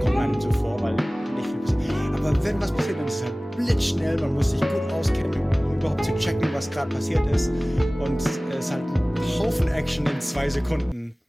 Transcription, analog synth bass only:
X:1
M:4/4
L:1/16
Q:"Swing 16ths" 1/4=66
K:F#m
V:1 name="Analog synth bass" clef=bass
G,,,3 F,,, z3 G,,, =G,,,2 A,,,2 z4 | F,,,3 A,,, z3 F,,,3 A,,,2 z3 F,,, | =F,,,3 F,,, z3 A,,,3 F,,,2 z F,,, B,,,2 |]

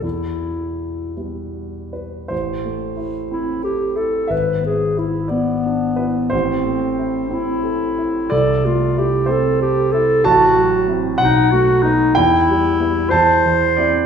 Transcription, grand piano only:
X:1
M:6/8
L:1/8
Q:3/8=60
K:Em
V:1 name="Grand piano"
z4 z B | [K:Am] c6 | e3 d2 B | c6 |
d3 c2 z | [K:Em] a3 f3 | g3 a2 d |]
V:2 name="Grand piano"
E,,3 [G,B,E]3 | [K:Am] A,,, A, E C A E | ^G,,, B, E B, D E | A,,, A, E C A E |
C,, A, E C A E | [K:Em] A,,, F, [CE] B,,, A, [B,^D] | E,, G, [B,E] E,, E, [CE] |]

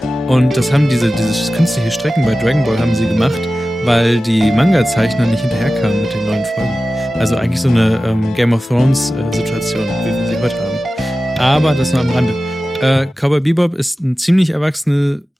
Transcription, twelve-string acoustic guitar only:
X:1
M:4/4
L:1/8
Q:1/4=110
K:Dm
V:1 name="Twelve-string acoustic guitar"
[D,A,DFA]2 [A,DFA] [DFA] [B,,D,B,CFc]2 [B,CFc]2 | [C,E,G,CEc]2 [G,CEc] [CEA] [F,A,CEA]2 [A,CEA] [CEA] | [D,A,DFA]2 [A,DFA] [DFA] [B,,D,B,CFB]2 [B,CFB]2 | [C,E,G,CEc]2 [G,CEc] [CEA] [F,A,CEA]2 [A,CEA] [CEA] |
[D,A,DFA]2 [A,DFA] [DFA] [B,,D,B,CFB]2 [B,CFB] [B,CFB] | [C,E,G,CEc]2 [G,CEc] [CEA] [F,A,CEA]2 [A,CEA]2 |]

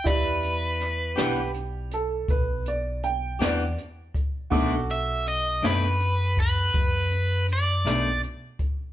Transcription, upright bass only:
X:1
M:12/8
L:1/8
Q:3/8=54
K:Em
V:1 name="Upright bass" clef=bass
E,,3 B,,,3 B,,,3 E,, z2 | B,,,3 F,,3 F,,3 B,,, z2 |]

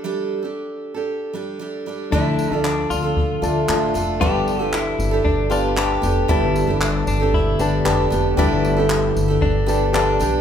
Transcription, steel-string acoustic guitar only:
X:1
M:4/4
L:1/16
Q:1/4=115
K:Gmix
V:1 name="Steel-string acoustic guitar"
[G,DGA]3 [DGA]4 [DGA]3 [G,DGA]2 [G,DGA]2 [G,DGA]2 | [D,A,DA]3 [DFA]4 [DFA]3 [A,DFA]2 [A,DFA]2 [A,DFA]2 | [G,B,DGA]3 [DGA]4 [DGA]3 [B,DGA]2 [B,DGA]2 [B,DGA]2 | [G,B,DGA]3 [DGA]4 [DGA]3 [B,DGA]2 [B,DGA]2 [B,DGA]2 |
[G,B,DGA]3 [DGA]4 [DGA]3 [B,DGA]2 [B,DGA]2 [B,DGA]2 |]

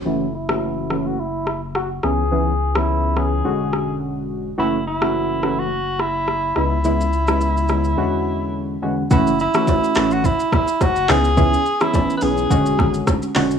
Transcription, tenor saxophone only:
X:1
M:4/4
L:1/16
Q:"Swing 16ths" 1/4=106
K:F#m
V:1 name="Tenor saxophone"
E2 E4- E F E2 E2 F2 G2- | G3 E3 G6 z4 | E2 E4- E F3 E4 E2- | E12- E2 z2 |
E2 E4- E F E2 E2 F2 G2- | G3 E2- E/2 B/2 G6 z4 |]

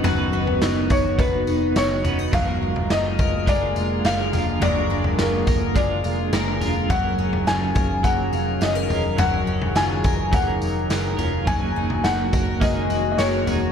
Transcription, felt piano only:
X:1
M:4/4
L:1/16
Q:1/4=105
K:D#m
V:1 name="Felt piano"
z6 c2 B4 c3 z | e4 d4 =d4 e3 z | =d4 A4 d6 z2 | f4 g4 f4 d3 z |
f4 g4 f6 z2 | g4 f4 d3- d/2 d/2 c4 |]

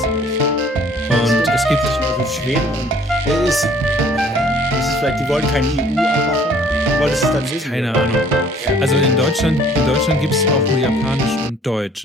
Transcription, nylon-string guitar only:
X:1
M:4/4
L:1/8
Q:1/4=167
K:Gm
V:1 name="Nylon-string guitar"
z2 [DFA] z3 [DFA] z | z2 [EGc] z3 [EGc] z | z2 [DGB] z3 [DGB] z | z2 [CFA] z3 [CFA] z |
z2 [DFA] z3 [DFG] z | [CEG] z3 [CFA] [CFA] [CFA] z | z2 [B,DG] z3 [B,DA] z | z2 [B,DF] z3 [B,DG] z |]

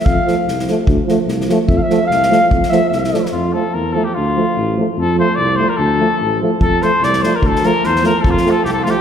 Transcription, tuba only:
X:1
M:2/4
L:1/8
Q:"Swing 16ths" 1/4=147
K:F
V:1 name="Tuba" clef=bass
F,, z C,,2 | D,, z C,,2 | F,, z C,,2 | F,, z C,,2 |
F,,2 E,,2 | D,,2 A,,,2 | F,,2 C,,2 | D,,2 A,,,2 |
F,,2 C,,2 | D,,2 E,,2 | F,,2 C,,2 |]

